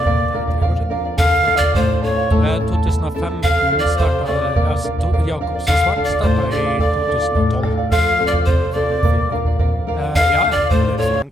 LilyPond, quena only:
\new Staff \with { instrumentName = "Quena" } { \time 2/4 \key d \minor \tempo 4 = 107 d'''8 r4. | \tuplet 3/2 { f'''4 d'''8 } c'''8 cis'''8~ | cis'''8 r4. | \tuplet 3/2 { f'''4 d'''8 } c'''8 d'''8~ |
d'''8 r4. | \tuplet 3/2 { f'''4 d'''8 } c'''8 d'''8 | d'''4. r8 | \tuplet 3/2 { f'''4 d'''8 } c'''8 d'''8~ |
d'''8 r4. | \tuplet 3/2 { f'''4 d'''8 } c'''8 cis'''8 | }